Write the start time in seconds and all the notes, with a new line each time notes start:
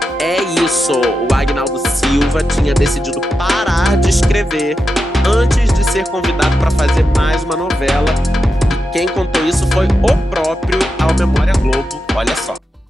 Already playing: F4 C5 G5 C6
0.02 closed hi-hat, struck metal
0.20 closed hi-hat
0.38 snare, struck metal
0.57 snare, closed hi-hat, swell
0.67 struck metal
0.75 closed hi-hat
0.85 closed hi-hat
0.94 closed hi-hat
1.03 struck metal
1.29 F1 F5 G#5, kick, closed hi-hat
1.48 struck metal
1.67 closed hi-hat
1.85 kick, struck metal
2.03 F1, snare, closed hi-hat
2.21 snare, struck metal
2.31 closed hi-hat
2.40 closed hi-hat
2.50 struck metal
2.58 kick
2.76 F1, kick, closed hi-hat
2.86 struck metal
3.13 closed hi-hat
3.23 struck metal
3.31 kick
3.50 snare, closed hi-hat, struck metal
3.68 C2, kick
3.77 closed hi-hat
3.86 closed hi-hat, struck metal
4.04 kick
4.22 F1 A#5, kick, closed hi-hat, struck metal
4.51 struck metal
4.59 closed hi-hat
4.78 kick
4.87 struck metal
4.96 snare, closed hi-hat
5.15 C2, snare
5.25 closed hi-hat, struck metal
5.33 closed hi-hat
5.51 G1, kick, struck metal
5.69 F1, kick, closed hi-hat
5.87 struck metal
6.06 closed hi-hat
6.24 kick, snare, struck metal
6.42 C2, snare, closed hi-hat
6.52 struck metal
6.60 kick
6.70 closed hi-hat
6.79 closed hi-hat
6.88 struck metal
6.97 kick
7.15 F1 G#5, kick, closed hi-hat
7.33 struck metal
7.52 closed hi-hat
7.70 kick, struck metal
7.88 F1, snare, closed hi-hat
8.07 snare, struck metal
8.16 closed hi-hat
8.25 closed hi-hat
8.34 struck metal
8.43 kick
8.61 F1, kick, closed hi-hat
8.71 struck metal
8.98 closed hi-hat
9.07 struck metal
9.16 kick
9.35 snare, closed hi-hat, struck metal
9.53 C2, kick
9.63 closed hi-hat
9.71 closed hi-hat, struck metal
9.90 kick
10.08 F1 A#5, kick, closed hi-hat, struck metal
10.36 struck metal
10.44 closed hi-hat
10.63 kick
10.72 struck metal
10.81 snare, closed hi-hat
10.99 C2, snare
11.09 closed hi-hat, struck metal
11.18 closed hi-hat
11.36 G1, kick, struck metal
11.54 F1, kick, closed hi-hat
11.73 closed hi-hat, struck metal
11.91 closed hi-hat
12.09 kick, snare, struck metal
12.27 snare, closed hi-hat
12.37 struck metal
12.46 closed hi-hat